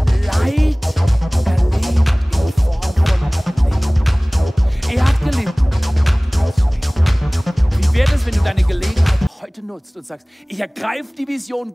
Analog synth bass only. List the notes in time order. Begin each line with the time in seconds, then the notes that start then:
Already playing: E2
0.33 D2
1.33 D2
1.46 E2
1.58 D2
1.71 D2
2.33 C2
2.71 D1
2.96 D2
3.21 C2
3.58 D2
3.71 D2
4.33 C2
4.71 D1
4.96 D2
5.21 C2
5.58 D2
5.71 D2
6.33 C2
6.71 D1
6.96 D2
7.21 C2
7.58 D2
7.71 D2
8.32 C2
8.71 D1
8.96 D2
9.21 D2